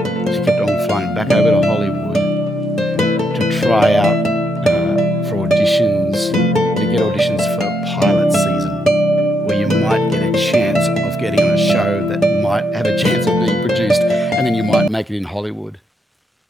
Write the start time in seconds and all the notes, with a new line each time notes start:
Already playing: C3 F3 A3 F4
0.05 B4
0.26 C5
0.47 D5
0.68 E5
0.89 F5
1.27 C3 E3 D5
1.32 G3 D4
1.63 E5
2.15 D5
2.78 C5
2.95 C3 E3
2.99 A3 E4 B4
3.19 A4
3.41 B4
3.63 C5
3.82 D5
4.02 C3 E3 A3 E4 E5
4.25 E5
4.62 B2 E3 D5
4.68 G3 E4
4.98 E5
5.51 D5
6.13 C5
6.31 C3 F3 B4
6.36 A3 F4
6.55 A4
6.76 B4
6.98 C5
7.19 D5
7.39 E5
7.61 F5
7.98 C3 E3 D5
8.03 G3 D4
8.34 E5
8.86 D5
9.49 C5
9.66 C3 E3
9.70 A3 E4 B4
9.91 A4
10.12 B4
10.34 C5
10.53 D5
10.73 C3 E3 A3 E4 E5
10.96 E5
11.34 B2 E3 D5
11.39 G3 E4
11.70 E5
12.22 D5
12.85 C5
13.02 C3 F3 B4
13.07 A3 F4
13.27 A4
13.48 B4
13.69 C5
13.90 D5
14.10 E5
14.32 F5
14.69 C3 E3 D5
14.75 G3 D4